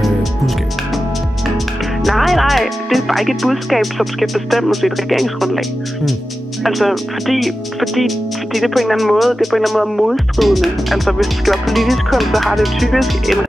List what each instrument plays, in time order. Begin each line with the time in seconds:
Already playing: detuned saw bass F#1, tine electric piano A3 B3 E4 G#4, ambient pad A3 E5 G#5 B5
0.03 low bongo, shaker
0.26 kick, shaker
0.48 shaker
0.56 kick
0.71 shaker
0.79 finger snap
0.93 low bongo, shaker
1.15 shaker
1.23 ambient pad C#6, kick
1.38 shaker
1.42 tine electric piano A3 B3, finger snap, low bongo
1.47 tine electric piano E4 G#4
1.60 kick, shaker
1.68 finger snap
1.82 low bongo, shaker
2.05 kick, shaker
2.27 shaker
2.35 kick
2.50 shaker
2.57 finger snap
2.72 shaker
2.94 low bongo, shaker
2.98 tine electric piano B2 A3, ambient pad B2 B3
3.02 tine electric piano C#4 D#4 F#4, ambient pad C#4 A4 D#5
3.17 shaker
3.39 shaker
3.62 shaker
3.84 shaker
4.07 shaker
4.29 shaker
4.51 shaker
4.74 shaker
4.96 shaker
5.18 shaker
5.41 shaker
5.63 shaker
5.86 shaker
6.08 shaker
6.30 shaker
6.53 shaker
6.57 tine electric piano A3 B3, ambient pad G#4
6.61 ambient pad A2 A3 C#4 E5, tine electric piano C#4 E4
6.65 tine electric piano G#4
6.75 shaker
6.97 shaker
7.20 shaker
7.42 shaker
7.65 shaker
7.87 shaker
8.09 shaker
8.32 shaker
8.40 ambient pad D#5
8.54 shaker
8.77 shaker
8.99 shaker
9.21 shaker
9.44 shaker
9.66 shaker
10.19 detuned saw bass B1, ambient pad F#4 D#5 A5 B5, kick
10.33 shaker
10.37 tine electric piano A3 C#4
10.41 tine electric piano D#4 F#4, open hi-hat, low bongo
10.56 kick, shaker
10.64 finger snap
10.78 low bongo, shaker
10.86 open hi-hat
11.00 kick, shaker
11.23 shaker
11.31 kick, open hi-hat
11.45 shaker
11.53 finger snap
11.67 low bongo, shaker
11.76 synth bell C#6, open hi-hat
11.90 shaker
11.98 kick
12.12 shaker
12.16 tine electric piano A3 C#4, finger snap, open hi-hat, low bongo
12.22 tine electric piano D#4 F#4
12.34 synth bell F#6, kick, shaker
12.42 synth bell F#6, finger snap
12.57 low bongo, shaker
12.65 open hi-hat
12.79 kick, shaker
13.02 shaker
13.10 kick, open hi-hat
13.24 shaker
13.32 finger snap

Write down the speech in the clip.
øh, budskab. Nej, nej, det er bare ikke et budskab, som skal bestemmes i et regeringsgrundlag. Mm. Altså, fordi, fordi, fordi det på en eller anden måde, det er på en eller anden måde modstridende. Altså, hvis det skal være politisk kunst, så har det typisk en,